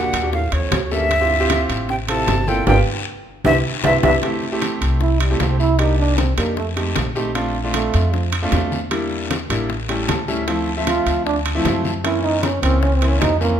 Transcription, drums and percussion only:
0.13 high bongo soft
0.13 high conga soft
0.13 high timbale medium
0.13 short guiro medium
0.32 high bongo medium
0.32 high conga soft
0.32 long guiro medium
0.52 high bongo soft
0.52 high conga soft
0.52 high timbale medium
0.71 high bongo medium
0.71 low bongo medium
0.71 high conga medium
0.71 high timbale medium
0.71 low timbale medium
0.71 short guiro medium
0.91 high conga soft
0.91 short guiro medium
1.10 high bongo medium
1.10 high conga soft
1.10 high timbale medium
1.10 long guiro medium
1.30 high bongo soft
1.30 high conga soft
1.50 high bongo medium
1.50 high conga medium
1.50 high timbale medium
1.50 low timbale medium
1.50 short guiro medium
1.69 high bongo soft
1.69 high conga soft
1.69 high timbale medium
1.69 short guiro medium
1.89 high bongo medium
1.89 high conga soft
1.89 long guiro medium
2.08 high bongo soft
2.08 high conga soft
2.08 high timbale medium
2.27 high bongo medium
2.27 low bongo medium
2.27 high conga medium
2.27 high timbale medium
2.27 low timbale medium
2.27 short guiro medium
2.47 high conga medium
2.47 short guiro medium
2.67 low bongo loud
2.67 high conga medium
2.67 high timbale medium
2.67 long guiro medium
3.45 low bongo medium
3.45 high conga medium
3.45 high timbale medium
3.45 long guiro medium
3.84 low bongo medium
3.84 high conga medium
3.84 high timbale medium
3.84 long guiro medium
4.03 low bongo medium
4.03 high conga medium
4.03 high timbale medium
4.03 long guiro loud
4.23 high bongo medium
4.23 high conga soft
4.23 high timbale medium
4.23 long guiro medium
4.42 high bongo soft
4.42 high conga soft
4.62 high bongo medium
4.62 high conga medium
4.62 high timbale medium
4.62 low timbale medium
4.62 short guiro medium
4.81 high bongo soft
4.81 high conga soft
4.81 high timbale medium
4.81 short guiro medium
5.01 high bongo medium
5.01 high conga soft
5.01 long guiro medium
5.20 high bongo soft
5.20 high conga soft
5.20 high timbale medium
5.40 high bongo medium
5.40 low bongo medium
5.40 high conga medium
5.40 high timbale medium
5.40 low timbale medium
5.40 short guiro medium
5.60 short guiro medium
5.79 high bongo medium
5.79 high conga soft
5.79 high timbale medium
5.79 long guiro medium
5.98 high bongo soft
5.98 high conga soft
6.18 high bongo medium
6.18 high conga medium
6.18 high timbale medium
6.18 low timbale medium
6.18 short guiro medium
6.38 high bongo soft
6.38 high conga soft
6.38 high timbale medium
6.38 short guiro medium
6.57 high bongo medium
6.57 high conga soft
6.57 long guiro medium
6.77 high bongo soft
6.77 high conga soft
6.77 high timbale medium
6.96 high bongo medium
6.96 low bongo medium
6.96 high conga medium
6.96 high timbale medium
6.96 low timbale medium
6.96 short guiro medium
7.16 high conga soft
7.16 short guiro medium
7.35 high bongo medium
7.35 high conga soft
7.35 high timbale medium
7.35 long guiro medium
7.55 high bongo soft
7.55 high conga soft
7.74 high bongo medium
7.74 high conga medium
7.74 high timbale medium
7.74 low timbale medium
7.74 short guiro medium
7.94 high bongo soft
7.94 high conga soft
7.94 high timbale medium
7.94 short guiro medium
8.13 high bongo medium
8.13 high conga soft
8.13 long guiro medium
8.33 high bongo soft
8.33 high conga soft
8.33 high timbale medium
8.52 high bongo medium
8.52 low bongo medium
8.52 high conga medium
8.52 high timbale medium
8.52 low timbale medium
8.52 short guiro medium
8.72 high conga medium
8.72 short guiro medium
8.91 high bongo medium
8.91 high conga soft
8.91 high timbale medium
8.91 long guiro medium
9.11 high bongo soft
9.11 high conga soft
9.31 high bongo medium
9.31 high conga medium
9.31 high timbale medium
9.31 low timbale medium
9.31 short guiro medium
9.50 high bongo soft
9.50 high conga soft
9.50 high timbale medium
9.50 short guiro medium
9.70 high bongo medium
9.70 high conga soft
9.70 long guiro medium
9.89 high bongo soft
9.89 high conga soft
9.89 high timbale medium
10.09 high bongo medium
10.09 low bongo medium
10.09 high conga medium
10.09 high timbale medium
10.09 low timbale medium
10.09 short guiro medium
10.28 high conga soft
10.28 short guiro medium
10.48 high bongo medium
10.48 high conga soft
10.48 high timbale medium
10.48 long guiro medium
10.67 high bongo soft
10.67 high conga soft
10.87 high bongo medium
10.87 high conga medium
10.87 high timbale medium
10.87 low timbale medium
10.87 short guiro medium
11.07 high bongo soft
11.07 high conga soft
11.07 high timbale medium
11.07 short guiro medium
11.26 high bongo medium
11.26 high conga soft
11.26 long guiro medium
11.46 high bongo soft
11.46 high conga soft
11.46 high timbale medium
11.65 high bongo medium
11.65 low bongo medium
11.65 high conga medium
11.65 high timbale medium
11.65 low timbale medium
11.65 short guiro medium
11.85 high conga medium
11.85 short guiro medium
12.04 high bongo medium
12.04 high conga soft
12.04 high timbale medium
12.04 long guiro medium
12.23 high bongo soft
12.23 high conga soft
12.43 high bongo medium
12.43 high conga medium
12.43 high timbale medium
12.43 low timbale medium
12.43 short guiro medium
12.63 high bongo soft
12.63 high conga soft
12.63 high timbale medium
12.63 short guiro medium
12.82 high bongo medium
12.82 high conga soft
12.82 long guiro medium
13.02 high bongo soft
13.02 high conga soft
13.02 high timbale medium
13.21 high bongo medium
13.21 low bongo medium
13.21 high conga medium
13.21 high timbale medium
13.21 low timbale medium
13.21 short guiro medium
13.41 high conga soft
13.41 short guiro medium

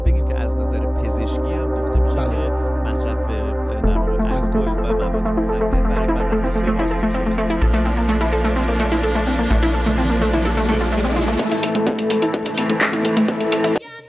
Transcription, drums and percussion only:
11.39 kick loud
11.39 closed hi-hat medium
11.51 closed hi-hat medium
11.63 open hi-hat loud
11.75 closed hi-hat medium
11.87 kick loud
11.87 closed hi-hat medium
11.99 closed hi-hat medium
12.10 open hi-hat loud
12.22 closed hi-hat medium
12.34 kick loud
12.34 closed hi-hat medium
12.46 closed hi-hat medium
12.58 open hi-hat loud
12.70 closed hi-hat medium
12.81 kick loud
12.81 clap loud
12.81 closed hi-hat medium
12.93 closed hi-hat medium
13.05 open hi-hat loud
13.17 closed hi-hat medium
13.28 kick loud
13.28 closed hi-hat medium
13.40 closed hi-hat medium
13.52 open hi-hat loud
13.64 closed hi-hat medium

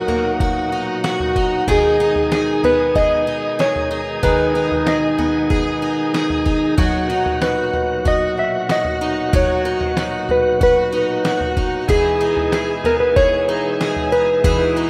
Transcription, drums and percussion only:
0.08 floor tom medium
0.40 kick medium
0.40 floor tom medium
1.04 snare medium
1.20 floor tom medium
1.36 kick medium
1.68 kick medium
1.68 floor tom loud
2.16 floor tom medium
2.32 snare loud
2.64 floor tom medium
2.95 kick medium
2.95 floor tom medium
3.60 snare medium
3.76 floor tom medium
4.23 kick medium
4.23 floor tom medium
4.71 floor tom medium
4.87 snare loud
5.19 floor tom medium
5.50 kick medium
5.50 floor tom medium
6.14 snare medium
6.30 floor tom medium
6.46 kick medium
6.78 kick loud
6.78 floor tom medium
7.26 floor tom medium
7.42 snare loud
7.73 floor tom medium
8.05 kick medium
8.05 floor tom medium
8.69 snare medium
8.85 floor tom medium
9.33 kick loud
9.33 floor tom loud
9.81 floor tom medium
9.97 snare loud
10.29 floor tom medium
10.61 kick medium
10.61 floor tom medium
11.25 snare medium
11.41 floor tom medium
11.57 kick medium
11.89 kick loud
11.89 floor tom medium
12.37 floor tom medium
12.52 snare medium
12.84 floor tom medium
13.16 kick loud
13.16 floor tom medium
13.81 snare medium
13.96 floor tom medium
14.44 kick loud
14.44 floor tom loud

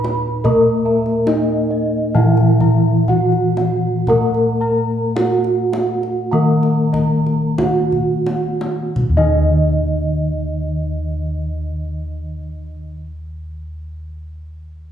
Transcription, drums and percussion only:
0.04 kendang high soft
0.45 kendang low medium
1.06 kendang slap soft
1.27 kendang high medium
2.37 kendang slap soft
2.60 kendang low medium
3.08 kendang low soft
3.32 kendang slap soft
3.57 kendang high soft
4.07 kendang low medium
4.34 kendang slap soft
5.16 kendang high medium
5.44 kendang slap soft
5.73 kendang high soft
6.03 kendang slap soft
6.63 kendang slap soft
6.94 kendang low medium
7.27 kendang slap soft
7.58 kendang high medium
7.58 kendang low medium
7.92 kendang low soft
8.26 kendang high medium
8.61 kendang high medium
8.96 kendang low medium

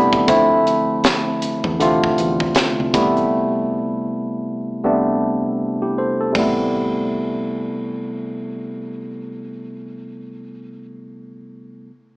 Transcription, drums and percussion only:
0.13 kick medium
0.13 closed hi-hat soft
0.28 kick medium
0.28 closed hi-hat medium
0.67 closed hi-hat soft
1.04 snare loud
1.04 closed hi-hat medium
1.42 closed hi-hat medium
1.64 kick medium
1.80 closed hi-hat medium
2.04 kick medium
2.18 closed hi-hat medium
2.40 kick medium
2.55 snare medium
2.55 closed hi-hat medium
2.94 kick medium
2.94 closed hi-hat medium
3.17 closed hi-hat soft
6.35 kick medium
6.35 ride medium

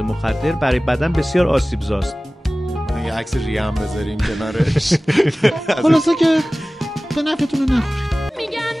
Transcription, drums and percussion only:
0.08 closed hi-hat soft
0.28 kick medium
0.28 open hi-hat medium
0.51 closed hi-hat soft
0.71 kick loud
0.71 closed hi-hat medium
0.94 closed hi-hat medium
1.15 kick loud
1.15 open hi-hat medium
1.39 closed hi-hat soft
1.57 kick loud
1.57 cross-stick loud
1.57 closed hi-hat medium
1.82 closed hi-hat medium
2.02 kick medium
2.02 closed hi-hat medium
2.25 closed hi-hat soft
2.45 kick loud
2.45 closed hi-hat medium
2.68 closed hi-hat medium
2.88 kick medium
2.88 open hi-hat soft
3.11 closed hi-hat soft
3.32 kick loud
3.32 cross-stick loud
3.32 closed hi-hat medium
3.56 closed hi-hat soft
3.76 kick medium
3.76 open hi-hat medium
3.99 closed hi-hat soft
4.19 kick loud
4.19 crash loud
5.94 snare medium
6.23 snare medium
6.38 snare medium
6.52 snare medium
6.81 snare medium
6.96 snare medium
7.11 snare loud
7.39 snare loud
7.54 snare medium
7.68 kick loud
7.68 crash medium
7.91 cross-stick medium
7.91 closed hi-hat medium
8.12 kick loud
8.12 closed hi-hat medium

